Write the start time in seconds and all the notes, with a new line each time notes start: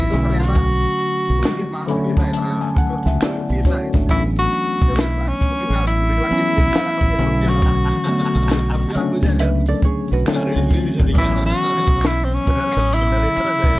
Already playing: E3 F#3 B3 D#4 E4
0.10 B1 D3 F#3 A3, snare, closed hi-hat, maracas
0.15 C#4
0.39 F#4, snare, closed hi-hat, maracas
0.55 kick, closed hi-hat, maracas
0.83 maracas
0.99 closed hi-hat, maracas
1.25 closed hi-hat, maracas
1.30 B1
1.43 finger snap, snare, closed hi-hat, maracas
1.73 maracas
1.88 D3 F#3 A3 C#4 B5, closed hi-hat, maracas
2.17 A5, kick, snare, closed hi-hat, maracas
2.33 A5, closed hi-hat, maracas
2.61 G#5, maracas
2.77 F#5, muted fingered electric bass stroke, kick, closed hi-hat
3.03 C#2 E5, snare, closed hi-hat, maracas
3.21 B3 E4 D5, finger snap, snare, closed hi-hat, maracas
3.49 B1, maracas
3.63 F#4 C#5, kick, snare, closed hi-hat, maracas
3.67 C#4
3.93 G#1 A3 D4, kick, snare, closed hi-hat, maracas
4.09 A1 E3 F#3 B3 C#4 E4, kick, closed hi-hat, maracas
4.36 F#4, maracas
4.52 closed hi-hat, maracas
4.79 B1, kick, closed hi-hat, maracas
4.96 finger snap, snare, closed hi-hat, maracas
5.00 E4
5.25 C#4, maracas
5.41 muted fingered electric bass stroke, kick, closed hi-hat, maracas
5.69 A1, snare, maracas
5.85 E4, closed hi-hat, maracas
6.13 maracas
6.29 E3 F#3 B3 C#4, muted fingered electric bass stroke, closed hi-hat
6.55 B1, kick, snare, closed hi-hat, maracas
6.73 finger snap, snare, closed hi-hat, maracas
7.01 A1, kick, maracas
7.16 B1 D3 F#3, snare, closed hi-hat, maracas
7.20 A3 C#4
7.46 F#4, snare, closed hi-hat, maracas
7.62 kick, closed hi-hat, maracas
7.89 maracas
8.05 D3 F#3 A3, closed hi-hat, maracas
8.09 B3
8.35 B1, maracas
8.48 finger snap, snare, closed hi-hat, maracas
8.78 maracas
8.94 C#3 F#3 A3 C#4, muted fingered electric bass stroke, closed hi-hat, maracas
9.01 D4
9.23 C#2, kick, snare, closed hi-hat, maracas
9.39 B4 E5, closed hi-hat, maracas
9.66 A4 D5, maracas
9.82 G#4 C#5, muted fingered electric bass stroke, kick, closed hi-hat
10.08 B1, closed hi-hat, maracas
10.13 F#4 B4
10.26 D3 F#3 A3 C4 E4 A4, finger snap, snare, closed hi-hat, maracas
10.36 C#4
10.55 C#2 C#4 F#4, maracas
10.69 kick, snare, closed hi-hat, maracas
10.99 G#1, kick, closed hi-hat, maracas
11.15 A1 E3 F#3 B3 C#4 E4, kick, closed hi-hat, maracas
11.42 F#4, maracas
11.58 closed hi-hat, maracas
11.84 B1, kick, closed hi-hat, maracas
12.01 finger snap, snare, closed hi-hat, maracas
12.07 E4
12.24 C4
12.31 C#4, maracas
12.47 muted fingered electric bass stroke, kick, closed hi-hat, maracas
12.75 A1, snare, maracas
12.91 E4, closed hi-hat, maracas
13.19 maracas
13.37 muted fingered electric bass stroke, closed hi-hat
13.64 B1, kick, snare, maracas